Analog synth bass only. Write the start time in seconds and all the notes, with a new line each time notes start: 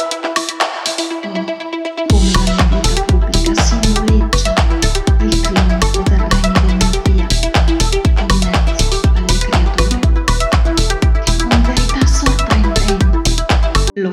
0.36 C2
0.86 G1
2.34 E1
2.84 E1
3.34 E1
3.83 E1
4.33 G1
4.82 D1
5.32 E1
5.82 G1
6.31 E1
6.81 E1
7.30 E1
7.80 E1
8.30 G1
8.79 D1
9.29 E1
9.78 A1
10.28 E1
10.78 E1
11.27 E1
11.77 E1
12.26 G1
12.76 D1
13.25 E1
13.75 G1